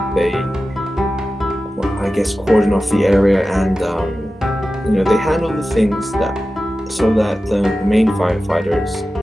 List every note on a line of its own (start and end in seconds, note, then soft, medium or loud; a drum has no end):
0.00 0.32 C3 medium
0.00 0.96 G3 medium
0.00 0.76 A#3 medium
0.00 0.75 E4 medium
0.00 0.88 G4 medium
0.12 djembe bass medium
0.23 djembe slap medium
0.33 1.88 C3 medium
0.44 djembe tone medium
0.54 djembe slap medium
0.54 djembe bass medium
0.65 djembe slap soft
0.76 1.40 E4 medium
0.86 djembe slap medium
0.97 1.88 G3 medium
0.97 djembe tone medium
0.97 djembe bass medium
1.08 djembe slap soft
1.18 djembe slap medium
1.40 2.97 E4 medium
1.40 djembe bass medium
1.50 djembe slap medium
1.50 djembe tone soft
1.83 2.89 G2 medium
1.83 2.05 D5 medium
1.83 djembe slap medium
1.83 djembe bass medium
2.04 3.16 D5 medium
2.04 djembe tone medium
2.14 djembe slap medium
2.26 djembe bass medium
2.37 djembe slap soft
2.47 3.54 D3 medium
2.47 3.33 A#4 medium
2.47 djembe slap medium
2.47 djembe tone medium
2.69 djembe bass medium
2.80 djembe slap medium
2.91 4.46 G2 medium
3.02 djembe tone medium
3.12 djembe slap medium
3.12 djembe bass medium
3.23 djembe slap soft
3.34 4.61 A#4 medium
3.44 djembe slap soft
3.55 4.46 D3 medium
3.55 djembe tone medium
3.55 djembe bass medium
3.65 djembe slap soft
3.76 djembe slap medium
3.98 5.91 A#3 medium
3.98 djembe bass medium
4.09 djembe tone soft
4.41 5.47 C3 medium
4.41 4.62 G4 medium
4.41 djembe slap medium
4.41 djembe bass medium
4.52 djembe slap soft
4.62 6.04 G4 medium
4.62 djembe slap soft
4.62 djembe tone medium
4.74 djembe slap medium
4.84 djembe bass medium
5.05 6.12 G3 medium
5.05 5.91 E4 medium
5.05 djembe slap medium
5.05 djembe tone medium
5.28 djembe slap soft
5.28 djembe bass medium
5.39 djembe slap medium
5.48 7.04 C3 medium
5.60 djembe tone medium
5.71 djembe slap medium
5.71 djembe bass medium
5.82 djembe slap soft
5.91 6.56 E4 medium
5.91 djembe slap soft
6.03 djembe slap medium
6.13 7.04 G3 medium
6.13 djembe tone medium
6.13 djembe bass medium
6.25 djembe slap soft
6.36 djembe slap medium
6.46 djembe slap soft
6.56 8.13 E4 medium
6.56 djembe bass soft
6.68 djembe bass soft
6.79 djembe slap soft
6.89 djembe slap medium
6.99 8.06 G2 medium
6.99 7.20 D5 medium
6.99 djembe slap medium
6.99 djembe bass medium
7.21 8.32 D5 medium
7.32 djembe slap medium
7.43 djembe bass medium
7.54 djembe slap soft
7.64 8.70 D3 medium
7.64 8.49 A#4 medium
7.64 djembe slap medium
7.64 djembe tone medium
7.86 djembe bass medium
7.97 djembe slap medium
8.07 9.22 G2 medium
8.18 djembe tone soft
8.29 djembe slap medium
8.29 djembe bass medium
8.40 djembe slap soft
8.50 9.22 A#4 medium
8.62 djembe slap medium
8.72 9.22 D3 medium
8.72 djembe tone medium
8.72 djembe bass medium
8.84 djembe slap soft
8.94 djembe slap medium
9.15 9.22 A#3 medium
9.15 djembe bass medium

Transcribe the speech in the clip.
They, I guess, cordon off the area, and um, you know, they handle the things that so that the the main firefighters